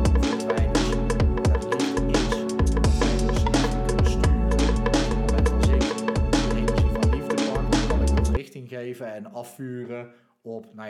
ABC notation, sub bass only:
X:1
M:4/4
L:1/16
Q:"Swing 16ths" 1/4=172
K:F#m
V:1 name="Sub bass" clef=bass
B,,,2 z4 E,,,8- E,,, z | z6 E,,,4 z3 A,,,3 | F,,,6 E,,,8- E,,, A,,,- | A,,,6 E,,,4 F,,,2 B,,,4- |
B,,,2 z4 E,,,8- E,,, z | z6 E,,,4 C,, C,,4- C,, |]